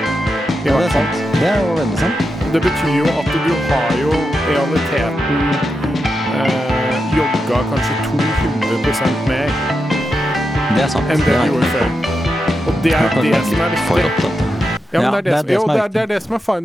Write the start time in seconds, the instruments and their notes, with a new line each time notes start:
0.03 picked electric bass A1, overdriven electric guitar E3 C4, clean electric guitar C5, open hi-hat
0.26 picked electric bass A2, overdriven electric guitar E3 C4 E4, kick, open hi-hat
0.48 picked electric bass A1, overdriven electric guitar E3 C4, snare, open hi-hat
0.68 picked electric bass A2, overdriven electric guitar E3 C4, clean electric guitar A4, kick, open hi-hat
0.88 picked electric bass A1, overdriven electric guitar E3 C4, clean electric guitar A4, kick, open hi-hat
0.92 overdriven electric guitar E4
1.12 picked electric bass A2, overdriven electric guitar E3 C4, open hi-hat
1.33 picked electric bass A1, overdriven electric guitar E3 C4 E4, snare, open hi-hat
1.55 picked electric bass A2, overdriven electric guitar E3 C4, kick, open hi-hat
1.76 picked electric bass A1, overdriven electric guitar E3 C4, open hi-hat
1.97 picked electric bass A2, overdriven electric guitar E3 C4 E4, kick, open hi-hat
2.19 picked electric bass A1, overdriven electric guitar E3 C4, snare, open hi-hat
2.41 picked electric bass A2, overdriven electric guitar E3 C4, kick, open hi-hat
2.62 picked electric bass D2, overdriven electric guitar F#3 C4 D4, kick, open hi-hat
2.68 clean electric guitar A4
2.83 picked electric bass D3, overdriven electric guitar F#3 C4, clean electric guitar A4, open hi-hat
3.05 picked electric bass D2, overdriven electric guitar F#3 C4, clean electric guitar E5, snare, open hi-hat
3.26 picked electric bass D3, overdriven electric guitar F#3 C4 D4, kick, snare, open hi-hat
3.30 clean electric guitar D5
3.48 picked electric bass D2, overdriven electric guitar F#3 C4, clean electric guitar C5, open hi-hat
3.69 picked electric bass D3, overdriven electric guitar F#3 C4 D4, kick, snare, open hi-hat
3.90 picked electric bass D2, overdriven electric guitar F#3 C4, snare, open hi-hat
4.11 picked electric bass D3, overdriven electric guitar F#3 C4, clean electric guitar A4, kick, open hi-hat
4.33 picked electric bass E2, overdriven electric guitar G3 B3 E4, clean electric guitar G4, kick, open hi-hat
4.55 picked electric bass E3, overdriven electric guitar G3 B3, open hi-hat
4.75 picked electric bass E2, overdriven electric guitar G3 B3 E4, snare, open hi-hat
4.98 picked electric bass E3, overdriven electric guitar G3 B3, kick, open hi-hat
5.18 picked electric bass D2, overdriven electric guitar F#3 C4 D4, kick
5.41 picked electric bass D3, overdriven electric guitar F#3 C4 D4, kick
5.51 snare
5.62 picked electric bass D2, overdriven electric guitar F#3 C4, snare
5.83 picked electric bass D3, overdriven electric guitar F#3 C4, floor tom
5.94 snare
6.04 picked electric bass A2, overdriven electric guitar C4 E4 A4, clean electric guitar G5, kick, crash
6.26 picked electric bass A2, overdriven electric guitar C4 E4, clean electric guitar A5
6.45 picked electric bass A2, overdriven electric guitar C4 E4, clean electric guitar G5, snare, open hi-hat
6.69 picked electric bass A2, overdriven electric guitar C4 E4 A4, clean electric guitar A5, kick
6.90 picked electric bass A2, overdriven electric guitar C4 E4, clean electric guitar A5, open hi-hat
7.12 picked electric bass A2, overdriven electric guitar C4 E4 A4, kick
7.34 picked electric bass A2, overdriven electric guitar C4 E4, snare, open hi-hat
7.55 picked electric bass A2, overdriven electric guitar C4 E4, kick
7.76 picked electric bass A2, overdriven electric guitar C4 E4 A4, kick, open hi-hat
7.99 picked electric bass A2, overdriven electric guitar C4 E4
8.19 picked electric bass A2, overdriven electric guitar C4 E4 A4, snare, open hi-hat
8.41 picked electric bass A2, overdriven electric guitar C4 E4, kick
8.62 picked electric bass A2, overdriven electric guitar C4 E4, clean electric guitar C5, open hi-hat
8.84 picked electric bass A2, overdriven electric guitar C4 E4 A4, clean electric guitar D5, kick
9.05 picked electric bass A2, overdriven electric guitar C4 E4, snare, open hi-hat
9.27 picked electric bass A1, overdriven electric guitar C4 E4, kick
9.48 picked electric bass D2, overdriven electric guitar F#3 C4 D4, kick, open hi-hat
9.69 picked electric bass D3, overdriven electric guitar F#3 C4, clean electric guitar E5
9.90 picked electric bass D2, overdriven electric guitar F#3 C4, clean electric guitar C5, snare, open hi-hat
10.12 picked electric bass D3, overdriven electric guitar F#3 C4 D4, clean electric guitar A4, kick
10.34 picked electric bass D2, overdriven electric guitar F#3 C4, clean electric guitar G4, open hi-hat
10.55 picked electric bass D3, overdriven electric guitar F#3 C4 D4, kick
10.77 picked electric bass D2, overdriven electric guitar F#3 C4, snare, open hi-hat
10.98 picked electric bass D3, overdriven electric guitar F#3 C4, kick
11.19 picked electric bass E2, overdriven electric guitar G3 B3 E4, kick, open hi-hat
11.41 picked electric bass E3, overdriven electric guitar G3 B3
11.62 picked electric bass E2, overdriven electric guitar G3 B3 E4, snare, open hi-hat
11.83 picked electric bass E3, overdriven electric guitar G3 B3, kick
12.04 picked electric bass E2, overdriven electric guitar G3 B3, clean electric guitar D5, open hi-hat
12.25 picked electric bass E3, overdriven electric guitar G3 B3 E4, clean electric guitar D5, kick
12.47 picked electric bass E2, overdriven electric guitar G3 B3, snare, open hi-hat
12.69 picked electric bass A#1, overdriven electric guitar G3 B3, kick
12.90 picked electric bass A1, overdriven electric guitar E3 C4 E4, kick, open hi-hat
13.11 picked electric bass A2, overdriven electric guitar E3 C4, clean electric guitar E5
13.33 picked electric bass A1, overdriven electric guitar E3 C4, clean electric guitar C5, snare, open hi-hat
13.54 picked electric bass A2, overdriven electric guitar E3 C4 E4, clean electric guitar A4, kick, snare
13.76 picked electric bass A1, overdriven electric guitar E3 C4, clean electric guitar A4, open hi-hat
13.96 picked electric bass A2, overdriven electric guitar E3 C4 E4, kick, snare
14.18 picked electric bass A1, overdriven electric guitar E3 C4, snare, open hi-hat
14.40 picked electric bass A2, overdriven electric guitar E3 C4, kick
14.61 picked electric bass A1, overdriven electric guitar E3 C4 E4, kick, open hi-hat